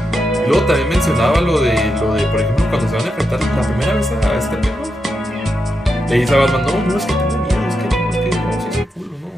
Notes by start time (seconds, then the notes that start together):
Already playing: A1 G#3 C#4 E4
0.12 A2 G#3 C#4 E4 B4, cross-stick, closed hi-hat, shaker
0.34 shaker
0.52 C#2 C#4 E4 B4, cross-stick, closed hi-hat, shaker
0.56 G#3
0.74 shaker
0.93 E2 A2 G#3 C#4 E4 C#5, kick, closed hi-hat, shaker
1.15 shaker
1.34 C#2 G#3 C#4 E4, kick, cross-stick, closed hi-hat, shaker
1.56 E5, shaker
1.74 A2 G#3 C#4, cross-stick, closed hi-hat, shaker
1.78 E4
1.97 shaker
2.16 G#1 G#3 C#4 E4 C#5, closed hi-hat, shaker
2.38 shaker
2.57 A1 A2 G#3 C#4 E4, kick, closed hi-hat, shaker
2.80 shaker
2.99 G#3 C#4 E4, closed hi-hat, shaker
3.20 A1, cross-stick, shaker
3.40 C#2 A2 G#3 C#4 E4, cross-stick, closed hi-hat, shaker
3.62 shaker
3.81 C#2 C#4 E4 C#5, closed hi-hat, shaker
3.86 G#3
4.02 shaker
4.22 A2 G#3 C#4 E4, kick, closed hi-hat, shaker
4.43 shaker
4.63 G#3 C#4 E4, kick, cross-stick, closed hi-hat, shaker
4.84 shaker
5.04 A2 G#3 C#4 E4, cross-stick, closed hi-hat, shaker
5.25 shaker
5.44 G#1 G#3 C#4 E4, closed hi-hat, shaker
5.66 shaker
5.86 A1 A2 F3 B3 D4 D5, kick, closed hi-hat, shaker
6.08 shaker
6.27 A1 F3 B3 D4 F5, closed hi-hat, shaker
6.48 cross-stick, shaker
6.68 A2 F3 B3 D4, cross-stick, closed hi-hat, shaker
6.90 shaker
7.08 D2 B3 D4 C#5, cross-stick, closed hi-hat, shaker
7.13 F3
7.30 shaker
7.50 A2 F3 B3 D4, kick, closed hi-hat, shaker
7.70 shaker
7.89 A1 B3 D4 B4, kick, cross-stick, closed hi-hat, shaker
7.94 F3
8.12 B4, shaker
8.31 A2 F3 B3 D4 A4, cross-stick, closed hi-hat, shaker
8.52 shaker
8.71 D#1 F3 B3 D4 G#4, closed hi-hat, shaker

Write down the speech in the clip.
Y luego también mencionaba lo de, lo de, por ejemplo, cuando se van a enfrentar la primera vez a Steppenwolf. Le dice a Batman, no, no, es que tengo miedo, es que no, es que no, sí soy culo, ¿no?